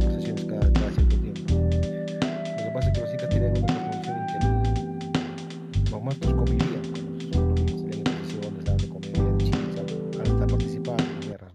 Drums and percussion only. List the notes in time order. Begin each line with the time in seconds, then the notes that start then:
0.01 closed hi-hat
0.25 closed hi-hat
0.37 closed hi-hat
0.62 kick, closed hi-hat
0.75 snare, closed hi-hat
0.98 kick, closed hi-hat
1.10 closed hi-hat
1.36 closed hi-hat
1.48 closed hi-hat
1.72 closed hi-hat
1.83 closed hi-hat
2.08 closed hi-hat
2.22 snare, closed hi-hat
2.45 closed hi-hat
2.58 closed hi-hat
2.82 closed hi-hat
2.95 closed hi-hat
3.19 closed hi-hat
3.31 closed hi-hat
3.55 closed hi-hat
3.68 snare, closed hi-hat
3.92 closed hi-hat
4.04 closed hi-hat
4.28 closed hi-hat
4.41 closed hi-hat
4.65 closed hi-hat
4.76 closed hi-hat
5.01 closed hi-hat
5.15 snare, closed hi-hat
5.38 closed hi-hat
5.50 closed hi-hat
5.74 closed hi-hat
5.86 closed hi-hat
6.11 closed hi-hat
6.23 closed hi-hat
6.47 closed hi-hat
6.60 snare, closed hi-hat
6.84 closed hi-hat
6.95 closed hi-hat
7.20 closed hi-hat
7.33 closed hi-hat
7.57 closed hi-hat
7.68 closed hi-hat
7.92 closed hi-hat
8.06 snare, closed hi-hat
8.30 closed hi-hat
8.43 closed hi-hat
8.66 closed hi-hat
8.79 closed hi-hat
9.03 closed hi-hat
9.15 closed hi-hat
9.40 closed hi-hat
9.52 snare, closed hi-hat
9.76 closed hi-hat
9.88 closed hi-hat
10.13 closed hi-hat
10.25 closed hi-hat
10.49 closed hi-hat
10.60 closed hi-hat
10.85 closed hi-hat
10.99 snare, closed hi-hat
11.22 closed hi-hat